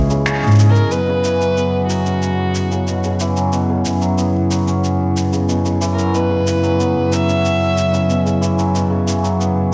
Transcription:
Already playing: C#3 E3 F#3 G#3 B3 C#4 E4 G#4
0.10 C#3, shaker
0.26 C#4, finger snap, shaker
0.43 G#2 G#4, shaker
0.47 shaker
0.51 shaker
0.55 shaker
0.59 G#4, shaker
0.70 A#4
0.75 G#4, shaker
0.91 F#2 B2 B4, shaker
1.03 F#3
1.08 C#3
1.24 E3 B3, shaker
1.40 F#3, shaker
1.57 B3, shaker
1.89 F#3 F#4, shaker
2.05 C#4, shaker
2.22 shaker
2.55 shaker
2.71 C#3, shaker
2.87 B2, shaker
3.04 C#3, shaker
3.20 E3, shaker
3.36 F#3, shaker
3.53 B2, shaker
3.69 C#3
3.85 E3, shaker
4.01 F#3, shaker
4.18 B3, shaker
4.50 F#3, shaker
4.67 C#4, shaker
4.84 shaker
5.17 shaker
5.32 C#3, shaker
5.49 B2, shaker
5.65 C#3, shaker
5.81 E3, shaker
5.93 A#4
5.98 F#3, shaker
6.14 B2 B4, shaker
6.30 C#3
6.46 E3, shaker
6.63 F#3, shaker
6.79 B3, shaker
7.12 F#3 E5, shaker
7.28 C#4, shaker
7.45 shaker
7.78 shaker
7.93 C#3, shaker
8.09 B2, shaker
8.25 C#3, shaker
8.41 E3, shaker
8.58 F#3, shaker
8.75 B2, shaker
8.90 C#3
9.06 E3, shaker
9.23 F#3, shaker
9.39 B3, shaker

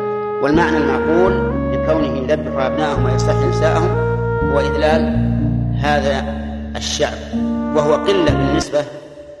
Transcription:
Already playing: B2 G#3 G#4
0.54 D#2 D#3 A#4
1.02 A#3
1.27 C#2
1.51 C#4 C#5
2.00 D#2
2.47 C#5
2.96 A#1 G#4
3.45 F#4
3.94 A#4
4.17 A#4
4.41 D2 D3
4.91 A#3
5.14 A#1
5.39 D3
5.87 D2
7.32 A#3 D4
8.28 C#2 C#3 F4

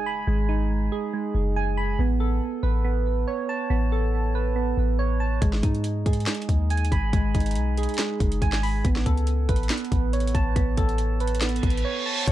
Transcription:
Already playing: G#3 G#4 G#5, impact
0.06 B5
0.27 G#1 G#3
0.49 D#4
0.92 G#4
1.13 G#3
1.35 F#1
1.56 G#5
1.77 B5
1.99 A1 B3
2.20 A4
2.63 A1 B4
2.85 B3
3.28 C#5
3.49 A5
3.70 A1 B3
3.92 A4
4.35 B4
4.56 B3
4.77 A1
4.99 C#5
5.20 A5
5.42 G#1 G#3, kick, closed hi-hat
5.53 snare
5.63 G#2 D#4, kick, closed hi-hat
5.75 closed hi-hat
5.84 closed hi-hat
6.06 G#2 G#4, kick, closed hi-hat
6.13 closed hi-hat
6.20 closed hi-hat
6.27 G#3, snare, clap, closed hi-hat
6.35 closed hi-hat
6.42 closed hi-hat
6.49 D#2, kick, closed hi-hat
6.70 G#5, closed hi-hat
6.77 closed hi-hat
6.85 closed hi-hat
6.92 G#1 B5, kick, closed hi-hat
7.13 G#1 G#3, kick, closed hi-hat
7.34 G#1 D#4, kick, closed hi-hat
7.40 closed hi-hat
7.46 closed hi-hat
7.51 closed hi-hat
7.55 B1, closed hi-hat
7.77 G#4, closed hi-hat
7.83 closed hi-hat
7.89 closed hi-hat
7.94 closed hi-hat
7.98 G#3, snare, clap, closed hi-hat
8.20 F#1, kick, closed hi-hat
8.32 closed hi-hat
8.42 G#1 G#5, kick, closed hi-hat
8.53 snare, clap
8.63 B5, open hi-hat
8.85 A1 B3, kick, closed hi-hat
8.96 snare
9.06 C#2 A4, kick, closed hi-hat
9.17 closed hi-hat
9.27 closed hi-hat
9.49 A1 B4, kick, closed hi-hat
9.56 closed hi-hat
9.63 closed hi-hat
9.70 B3, snare, clap, closed hi-hat
9.78 closed hi-hat
9.85 closed hi-hat
9.92 A1, kick, closed hi-hat
10.13 C#5, closed hi-hat
10.20 closed hi-hat
10.27 closed hi-hat
10.35 A1 A5, kick, closed hi-hat
10.56 A1 B3, kick, closed hi-hat
10.77 A1 A4, kick, closed hi-hat
10.89 closed hi-hat
10.98 closed hi-hat
11.20 B4, closed hi-hat
11.27 closed hi-hat
11.35 closed hi-hat
11.41 B3, snare, clap, closed hi-hat, reverse cymbal
11.49 closed hi-hat
11.56 closed hi-hat
11.63 A1, kick, closed hi-hat
11.70 closed hi-hat
11.77 closed hi-hat
11.85 C#5
12.06 A5
12.27 G#1 G#2 G#3 C#5, kick, closed hi-hat

